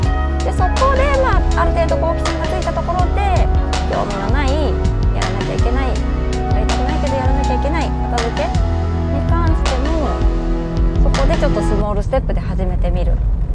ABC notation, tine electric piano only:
X:1
M:4/4
L:1/16
Q:1/4=81
K:C#m
V:1 name="Tine electric piano"
[C,G,EBd]2 z [C,G,EBf]4- [C,G,EBf] z8 | [C,CFG^Ae]2 z [C,CFGAc]2 z [C,CFGAe]4- [C,CFGAe] z3 [B,,B,C=Ad]2- | [B,,B,CAd]2 z [B,,B,CAd]4- [B,,B,CAd] z6 [E,B,FGe]2- | [E,B,FGe]2 z [E,B,FGc]2 z [E,B,FGd]4- [E,B,FGd] z3 [E,B,FGd] z |]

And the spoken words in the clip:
でそこで、まあ、ある程度好奇心がついたところで興味のないやらなきゃいけないやりたくないけどやらなきゃいけない片付けに関してもそこでちょっとスモールステップで始めてみる。